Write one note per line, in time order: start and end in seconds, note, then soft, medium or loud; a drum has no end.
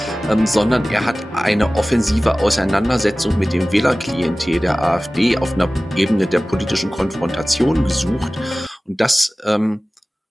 0.00 0.33 D2 medium
0.08 0.24 E3 medium
0.08 0.21 F3 medium
0.08 0.69 E4 medium
0.08 0.21 F4 medium
0.08 0.21 A4 medium
0.08 0.69 C5 medium
0.08 high bongo medium
0.08 high conga soft
0.08 claves medium
0.08 maracas medium
0.23 0.49 D3 medium
0.23 0.49 D4 medium
0.23 0.49 D5 medium
0.23 cowbell medium
0.23 low bongo medium
0.23 high conga loud
0.23 maracas medium
0.38 0.81 C2 loud
0.38 0.55 F3 medium
0.38 cowbell medium
0.38 low bongo medium
0.38 high conga soft
0.38 maracas soft
0.54 0.67 G3 medium
0.54 0.67 G4 medium
0.54 0.67 A#4 medium
0.54 cowbell loud
0.54 low bongo loud
0.54 high conga soft
0.54 claves medium
0.54 maracas medium
0.69 0.77 F3 medium
0.69 0.95 G3 medium
0.69 0.95 G4 medium
0.69 0.95 A#4 medium
0.69 high conga loud
0.80 high conga loud
0.84 1.56 F2 medium
0.84 1.01 G3 medium
0.84 cowbell medium
0.84 low bongo medium
0.84 maracas medium
0.90 low conga loud
1.00 1.13 C3 medium
1.00 1.13 C4 medium
1.00 1.13 C5 medium
1.00 cowbell medium
1.00 low bongo loud
1.00 low conga loud
1.00 maracas soft
1.15 cowbell loud
1.15 high conga soft
1.15 claves medium
1.15 maracas medium
1.31 1.56 F3 medium
1.31 1.57 E4 medium
1.31 1.57 F4 medium
1.31 high conga soft
1.46 cowbell medium
1.46 high conga medium
1.46 maracas medium
1.61 2.04 D#2 loud
1.61 1.74 C#3 medium
1.61 1.74 C#4 medium
1.61 1.75 C#5 medium
1.61 high conga soft
1.61 low conga medium
1.61 claves medium
1.61 maracas soft
1.77 1.90 G3 medium
1.77 1.90 G4 medium
1.77 1.90 A#4 medium
1.77 cowbell loud
1.77 high conga soft
1.77 maracas medium
1.92 2.18 G3 medium
1.92 2.18 G4 medium
1.92 2.18 A#4 medium
1.92 high conga soft
1.92 maracas medium
2.07 2.79 D2 loud
2.07 cowbell medium
2.07 high conga soft
2.07 claves medium
2.07 maracas medium
2.23 2.35 D3 medium
2.23 2.36 D4 medium
2.23 2.36 D5 medium
2.23 cowbell medium
2.23 high conga medium
2.23 maracas soft
2.38 2.64 D3 medium
2.38 2.64 D4 medium
2.38 2.64 D5 medium
2.38 cowbell loud
2.38 high conga soft
2.38 maracas medium
2.54 high conga soft
2.54 claves medium
2.69 2.82 F3 medium
2.69 2.82 F4 medium
2.69 2.82 A4 medium
2.69 cowbell medium
2.69 high conga medium
2.69 maracas medium
2.84 3.27 C2 medium
2.84 3.10 C3 medium
2.84 3.10 C4 medium
2.84 3.10 C5 medium
2.84 cowbell medium
2.84 high conga soft
2.84 maracas soft
2.99 cowbell loud
2.99 high conga soft
2.99 claves medium
2.99 maracas medium
3.15 3.41 E3 medium
3.15 3.41 E4 medium
3.15 3.41 G4 medium
3.15 high conga soft
3.30 4.02 F2 loud
3.30 cowbell medium
3.30 high conga loud
3.30 maracas medium
3.45 3.71 C3 medium
3.45 3.71 C4 medium
3.45 3.72 C5 medium
3.45 cowbell medium
3.45 high conga medium
3.45 maracas soft
3.60 cowbell loud
3.60 high conga soft
3.60 claves medium
3.60 maracas medium
3.76 4.01 F3 medium
3.76 4.02 E4 medium
3.76 4.02 F4 medium
3.76 high conga soft
3.76 maracas medium
3.91 cowbell medium
3.91 high conga loud
3.91 maracas medium
4.06 4.50 D#2 medium
4.06 4.20 C#3 medium
4.06 4.20 C#4 medium
4.06 4.20 C#5 medium
4.06 high conga soft
4.06 low conga medium
4.06 claves medium
4.06 maracas soft
4.22 4.35 G3 medium
4.22 4.35 G4 medium
4.22 4.35 A#4 medium
4.22 cowbell loud
4.22 high conga soft
4.22 maracas medium
4.37 4.63 G3 medium
4.37 4.63 G4 medium
4.37 4.64 A#4 medium
4.37 high conga soft
4.37 maracas medium
4.53 5.24 D2 medium
4.53 cowbell medium
4.53 high conga soft
4.53 claves medium
4.53 maracas medium
4.68 4.81 D3 medium
4.68 4.81 D4 medium
4.68 4.82 D5 medium
4.68 cowbell medium
4.68 high conga medium
4.68 maracas soft
4.83 5.09 D3 medium
4.83 5.09 D4 medium
4.83 5.10 D5 medium
4.83 cowbell loud
4.83 high conga soft
4.83 maracas medium
4.99 high conga soft
4.99 claves medium
4.99 maracas medium
5.14 5.28 F3 medium
5.14 5.28 F4 medium
5.14 5.28 A4 medium
5.14 cowbell medium
5.14 high conga medium
5.14 maracas medium
5.30 5.73 C2 medium
5.30 5.55 C3 medium
5.30 5.55 C4 medium
5.30 5.56 C5 medium
5.30 cowbell medium
5.30 high conga soft
5.30 maracas soft
5.45 cowbell loud
5.45 high conga soft
5.45 claves medium
5.45 maracas medium
5.60 5.86 E3 medium
5.60 5.86 E4 medium
5.60 5.86 G4 medium
5.60 high conga soft
5.60 maracas medium
5.75 6.47 F2 loud
5.75 cowbell medium
5.75 high conga loud
5.75 maracas medium
5.91 6.17 C3 medium
5.91 6.17 C4 medium
5.91 6.17 C5 medium
5.91 cowbell medium
5.91 high conga loud
5.91 maracas soft
6.06 cowbell loud
6.06 high conga soft
6.06 claves medium
6.06 maracas medium
6.22 6.47 F3 medium
6.22 6.47 E4 medium
6.22 6.48 F4 medium
6.22 high conga soft
6.22 maracas medium
6.37 cowbell medium
6.37 high conga loud
6.37 maracas medium
6.53 6.95 D#2 loud
6.53 6.65 C#3 medium
6.53 6.65 C#4 medium
6.53 6.66 C#5 medium
6.53 high conga soft
6.53 low conga medium
6.53 claves medium
6.53 maracas soft
6.67 6.81 G3 medium
6.67 6.81 G4 medium
6.67 6.81 A#4 medium
6.67 cowbell loud
6.67 high conga soft
6.67 low conga medium
6.67 maracas medium
6.84 7.09 G3 medium
6.84 7.09 G4 medium
6.84 7.09 A#4 medium
6.84 high conga soft
6.98 7.70 D2 loud
6.98 cowbell medium
6.98 high conga soft
6.98 claves medium
6.98 maracas medium
7.14 7.26 D3 medium
7.14 7.27 D4 medium
7.14 7.27 D5 medium
7.14 cowbell medium
7.14 high conga medium
7.14 maracas soft
7.29 7.54 D3 medium
7.29 7.55 D4 medium
7.29 7.55 D5 medium
7.29 cowbell loud
7.29 high conga soft
7.29 maracas medium
7.45 high conga soft
7.45 claves medium
7.60 7.73 F3 medium
7.60 7.73 F4 medium
7.60 7.73 A4 medium
7.60 cowbell medium
7.60 high conga loud
7.60 maracas medium
7.74 8.18 C2 loud
7.74 8.00 C3 medium
7.74 8.00 C4 medium
7.74 8.00 C5 medium
7.74 cowbell medium
7.74 high conga soft
7.74 maracas soft
7.90 cowbell loud
7.90 high conga soft
7.90 claves medium
7.90 maracas medium
8.06 8.31 E3 medium
8.06 8.31 E4 medium
8.06 8.31 G4 medium
8.06 high conga soft
8.06 maracas medium
8.21 8.67 F2 loud
8.21 cowbell medium
8.21 high conga loud
8.21 maracas medium
8.36 8.62 C3 medium
8.36 8.62 C4 medium
8.36 8.62 C5 medium
8.36 cowbell medium
8.36 high conga medium
8.36 maracas soft
8.51 cowbell loud
8.51 high conga soft
8.51 claves medium
8.51 maracas medium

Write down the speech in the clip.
ähm, sondern er hat eine offensive Auseinandersetzung mit dem Wählerklientel der AfD auf einer Ebene der politischen Konfrontation gesucht. Und das ähm,